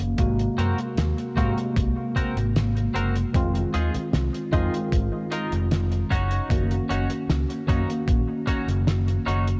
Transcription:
Already playing: D#3 A#3 C#4 F#4
0.00 F#1, closed hi-hat
0.17 G#1 C3 G#3 A#3 F#4, kick, closed hi-hat
0.39 closed hi-hat
0.58 F#2 C4 F#4 A#4, closed hi-hat
0.78 closed hi-hat
0.97 D#2, snare, closed hi-hat
1.18 closed hi-hat
1.36 G#2 C3 G#3 A#3 C4 F#4 A#4, kick, closed hi-hat
1.58 closed hi-hat
1.76 C2, kick, closed hi-hat
2.16 C4 F#4 A#4, kick, closed hi-hat
2.36 G#1, closed hi-hat
2.56 snare, closed hi-hat
2.77 closed hi-hat
2.95 F#1 C4 F#4 A#4, closed hi-hat
3.16 closed hi-hat
3.33 F1 D#3 G#3 C4 F4, kick, closed hi-hat
3.55 closed hi-hat
3.74 D#2 D#4 F4 G#4, closed hi-hat
3.94 muted fingered electric bass stroke, closed hi-hat
4.13 C2, snare, closed hi-hat
4.34 closed hi-hat
4.52 F2 D#3 G#3 C4 D#4 F4 G#4, kick, closed hi-hat
4.74 closed hi-hat
4.92 G#1, kick, closed hi-hat
5.32 D#4 F4 A#4, closed hi-hat
5.52 F1, closed hi-hat
5.71 snare, closed hi-hat
5.92 closed hi-hat
6.11 F#1 C#4 D#4 F#4, kick, closed hi-hat
6.31 closed hi-hat
6.49 F#1 D#3 A#3 C#4 F#4, kick, closed hi-hat
6.71 closed hi-hat
6.89 F#1 C#4 D#4 F#4, closed hi-hat
7.10 closed hi-hat
7.29 C#2, snare, closed hi-hat
7.50 closed hi-hat
7.67 F#2 D#3 A#3 C#4 D#4 F#4, kick, closed hi-hat
7.90 closed hi-hat
8.08 A#1, kick, closed hi-hat
8.47 C#4 D#4 F#4, kick, closed hi-hat
8.68 F#1, closed hi-hat
8.87 snare, closed hi-hat
9.08 closed hi-hat
9.26 F#1 C#4 D#4 F#4, closed hi-hat
9.48 closed hi-hat

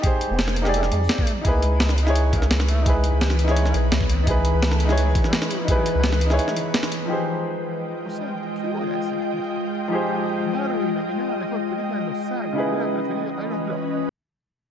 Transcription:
Already playing: G4 G#4 C5 D5
0.00 D#4 G4, kick, closed hi-hat
0.04 G#4 C5
0.21 closed hi-hat
0.30 F1
0.39 snare, closed hi-hat
0.48 snare
0.56 closed hi-hat
0.62 D#4 G4, snare
0.66 G#4 D5
0.74 closed hi-hat
0.83 snare
0.92 F2, closed hi-hat
1.09 snare, closed hi-hat
1.18 kick
1.27 E3 B4, closed hi-hat
1.41 C#2 D#4 E4, kick, closed hi-hat
1.46 G#4 B4
1.62 closed hi-hat
1.80 snare, closed hi-hat
1.89 snare
1.98 closed hi-hat
2.03 D#4 E4, snare
2.08 G#4 C#5
2.15 closed hi-hat
2.33 kick, closed hi-hat
2.42 snare
2.51 snare, closed hi-hat
2.60 snare
2.69 closed hi-hat
2.82 D#4 E4, kick, closed hi-hat
2.87 G#4 B4
3.04 closed hi-hat
3.12 C#2
3.21 snare, closed hi-hat
3.30 snare
3.39 closed hi-hat
3.44 D#4 E4, snare
3.49 G#4 C#5
3.57 closed hi-hat
3.65 snare
3.74 B1, closed hi-hat
3.92 C#2, snare, closed hi-hat
4.01 kick
4.10 closed hi-hat
4.24 D#4 E4, kick, closed hi-hat
4.28 G#4 B4
4.45 closed hi-hat
4.54 C#2
4.62 snare, closed hi-hat
4.71 snare
4.80 closed hi-hat
4.85 D#4 E4, snare
4.90 G#4 C#5
4.98 closed hi-hat
5.15 kick, closed hi-hat
5.24 snare
5.33 snare, closed hi-hat
5.42 snare
5.51 closed hi-hat
5.64 D#4 E4, kick, closed hi-hat
5.69 G#4 B4
5.86 closed hi-hat
5.95 C#2
6.04 snare, closed hi-hat
6.12 snare
6.21 closed hi-hat
6.26 D#4 E4, snare
6.31 G#4 C#5
6.39 closed hi-hat
6.48 snare
6.56 closed hi-hat
6.74 snare, closed hi-hat
6.83 snare
6.92 closed hi-hat
7.06 F3 G#3 D#4 F4 G4 D#5 G5
7.11 G#4 C5
9.88 F3 D#4 G4
9.93 G#4 C5
12.52 C#3 E3 C#4 D#4 E4 B4
12.58 G#4 B4

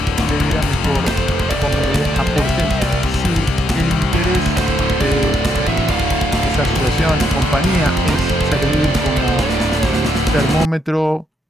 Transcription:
Already playing: D1 D2 A2 D3
0.07 kick
0.17 D1 D2 A2 D3, kick, snare, crash
0.29 kick
0.40 E1 D2 A2 D3, kick, crash
0.51 kick
0.62 F1 F2 C3 F3, kick, crash
0.73 kick
0.84 F2, kick, crash
0.95 kick
1.06 F1 F2 C3 F3 A4 C5, kick, snare, crash
1.17 kick
1.28 F1 F2 C3 F3, kick, crash
1.39 kick
1.49 F1 F2 C3 F3 A4 D5, kick, crash
1.62 kick
1.73 F1, kick, crash
1.84 kick
1.92 D2 F2 C3 F3 A4 D5, kick, snare, crash
2.05 kick
2.13 A#1 F2 C3 F3 A4 C5, kick, crash
2.27 kick
2.36 C2 C3 G3 C4 C5 E5, kick, crash
2.49 kick
2.60 C2, kick, crash
2.71 kick
2.81 C2 C3 G3 C4 A#4 D5, kick, snare, crash
2.92 kick
3.03 C2 C3 G3 C4, kick, crash
3.14 kick
3.25 G1 C3 G3 C4, kick, crash
3.36 kick
3.47 C2, kick, crash
3.58 kick
3.68 C2 C3 G3 C4, kick, snare, crash
3.80 kick
3.91 C2 C3 G3 C4, kick, crash
4.02 kick
4.12 D1 D2 A2 D3, kick, crash
4.24 kick
4.35 D2, kick, crash
4.46 kick
4.56 D1 D2 A2 D3 A4 C5, kick, snare, crash
4.68 kick
4.78 D1 D2 A2 D3, kick, crash
4.90 kick
5.00 D1 D2 A2 D3 A4 D5, kick, crash
5.12 kick
5.23 D1, kick, crash
5.34 kick
5.44 C2 D2 A2 D3, kick, snare, crash
5.56 kick
5.66 A1 D2 A2 D3 C5 E5, kick, crash
5.77 kick
5.88 D1 D2 A2 D3 D5 F5, kick, crash
6.00 kick
6.10 D1, kick, crash
6.21 kick
6.32 D1 D2 A2 D3, kick, snare, crash
6.43 kick
6.54 D1 D2 A2 D3, kick, crash
6.65 kick
6.75 A1 D2 A2 D3, kick, crash
6.87 kick
6.98 D1, kick, crash
7.09 kick
7.20 D1 D2 A2 D3, kick, snare, crash
7.31 kick
7.42 D2 A2 D3, kick, crash
7.53 kick
7.64 F1 F2 C3 F3, kick, crash
7.75 kick
7.85 F2, kick, crash
7.97 kick
8.08 F1 F2 C3 F3 A4 C5, kick, snare, crash
8.19 kick
8.29 F1 F2 C3 F3, kick, crash
8.41 kick
8.51 F1 F2 C3 F3 A4 D5, kick, crash
8.62 kick
8.73 F1, kick, crash
8.84 kick
8.94 D2 F2 C3 F3 A4 D5, kick, snare, crash
9.06 kick
9.16 C2 F2 C3 F3 A4 C5, kick, crash
9.28 kick
9.39 D1 D2 A2 D3 A4 D5, kick, snare
9.49 snare
9.60 D1, snare
9.72 snare
9.83 D1 D2 A2 D3, kick, snare
9.87 G4 C5
9.93 snare
10.05 D1 D2 A2 D3, snare
10.15 snare
10.27 A1 D2 A2 D3, kick, snare
10.38 snare
10.49 D1, snare
10.60 snare

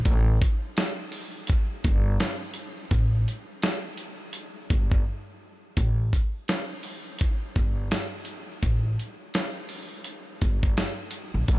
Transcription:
0.05 A1, kick, closed hi-hat
0.42 kick, closed hi-hat
0.77 snare, closed hi-hat
1.12 open hi-hat
1.47 kick, closed hi-hat
1.84 G1, kick, closed hi-hat
2.20 snare, closed hi-hat
2.54 closed hi-hat
2.91 A1, kick, closed hi-hat
3.28 closed hi-hat
3.62 snare, closed hi-hat
3.97 closed hi-hat
4.33 closed hi-hat
4.70 G1, kick, closed hi-hat
4.92 kick
5.77 A1, kick, closed hi-hat
6.13 kick, closed hi-hat
6.48 snare, closed hi-hat
6.83 open hi-hat
7.19 kick, closed hi-hat
7.56 G1, kick, closed hi-hat
7.91 snare, closed hi-hat
8.25 closed hi-hat
8.62 A1, kick, closed hi-hat
8.99 closed hi-hat
9.34 snare, closed hi-hat
9.69 open hi-hat
10.04 closed hi-hat
10.41 G1, kick, closed hi-hat
10.63 kick
10.77 snare, closed hi-hat
11.11 closed hi-hat
11.34 A#1
11.48 A1, kick, closed hi-hat

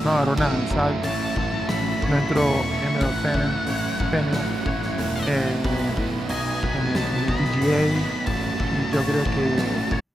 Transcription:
Already playing: F#3 A3 E4 A4 C#5
0.04 A1 A3 C#4 F#4 A4
0.36 A1 A3 C#4 E4 A4, kick, crash
0.70 F#2 A3 C#4 E4 A4, kick
1.02 A1 A3 C#4 E4 A4 C#5 A5, open hi-hat
1.35 A1 A3 C#4 E4 A4, kick
1.68 A1 A3 C#4 E4 A4 B5, snare, open hi-hat
2.01 A1 A3 C#4 E4 A4 C#5, kick
2.35 E1 A3 C#4 E4 A4 C#6, open hi-hat
2.68 A3 C#4 E4 A4
3.00 A1 A3 C#4 E4 A4 F#5, kick, open hi-hat
3.32 A1 A3 C#4 E4 A4, kick
3.66 A1 A3 C#4 E4 A4 C#5, open hi-hat
4.00 A1 A3 C#4 E4 A4, kick
4.31 A1 A3 C#4 E4 A4, snare, open hi-hat
4.64 A1 A3 C#4 E4 A4 C#5, kick
4.82 snare
4.98 E1 A3 C#4 E4 A4, open hi-hat
5.31 A1 A3 C#4 E4 A4
5.63 B1 B2 D#3 F#3 A3 B3 D#4 F#4 B4, kick, open hi-hat
5.96 A2 B2 F#3 B3 D#4 F#4, kick
6.28 B1 B2 F#3 B3 D#4 F#4 D#5 G#5, open hi-hat
6.63 B1 B2 F#3 B3 D#4 F#4 B4, kick
6.95 B1 B2 F#3 B3 D#4 F#4 B4 A5, snare, open hi-hat
7.28 B1 B2 F#3 B3 D#4 F#4 D#5 B5, kick
7.45 snare
7.61 G#1 B2 F#3 B3 D#4 F#4, open hi-hat
7.93 B2 F#3 B3 D#4 F#4 B4
8.25 A1 E3 F#3 A3 C#4 F#4 A4 A5, kick, open hi-hat
8.58 A1 A3 C#4 F#4 A4, kick
8.91 A1 A3 C#4 F#4 A4 C#5, open hi-hat
9.24 A1 A3 C#4 F#4 A4, kick
9.56 A1 A3 C#4 F#4 A4, snare, open hi-hat
9.90 A1 A3 C#4 F#4 A4 C#5, kick

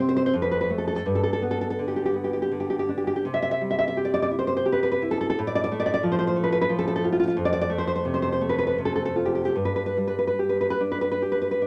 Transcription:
Already playing: C3 G3 G4
0.00 C4
0.09 C5
0.17 C5
0.26 C5
0.33 F2
0.42 B4
0.51 B4
0.61 B4
0.70 A3
0.78 A4
0.87 A4
0.96 A4
1.06 G2
1.15 A4
1.23 A4
1.33 A4
1.42 B3
1.51 A4
1.61 A4
1.70 A4
1.79 D3
1.88 G4
1.96 G4
2.06 G4
2.14 B3
2.24 G4
2.33 G4
2.42 G4
2.52 D3
2.60 G4
2.70 G4
2.79 G4
2.89 D4
2.98 G4
3.07 G4
3.16 G4
3.25 C3
3.34 E5
3.42 E5
3.51 E5
3.61 G3
3.71 E5
3.79 E5
3.88 E5
3.97 G4
4.05 D5
4.14 D5
4.22 D5
4.31 E4
4.39 C5
4.47 C5
4.57 C5
4.66 G4
4.72 B4
4.83 B4
4.92 B4
5.02 E4
5.11 A4
5.21 A4
5.30 A4
5.39 A2
5.47 D5
5.55 D5
5.64 D5
5.72 A3
5.80 D5
5.86 D5
5.94 D5
6.03 F3
6.12 C5
6.19 C5
6.27 C5
6.36 A3
6.44 B4
6.52 B4
6.61 B4
6.69 F3
6.79 A4
6.88 A4
6.96 A4
7.04 F4
7.12 F4
7.20 F4
7.28 F4
7.37 F2
7.45 D5
7.53 D5
7.61 D5
7.70 A3
7.78 C5
7.87 C5
7.96 C5
8.05 C3
8.14 C5
8.22 C5
8.32 C5
8.41 A3
8.49 B4
8.59 B4
8.67 B4
8.78 C3
8.85 A4
8.96 A4
9.05 A4
9.16 F4
9.26 G4
9.35 G4
9.45 G4
9.55 G2
9.65 B4
9.76 B4
9.86 B4
9.97 G3
10.07 B4
10.19 B4
10.27 B4
10.39 G4
10.49 B4
10.61 B4
10.70 B4
10.81 D4
10.92 B4
11.01 B4
11.11 B4
11.22 G4
11.32 B4
11.42 B4
11.51 B4
11.62 D4

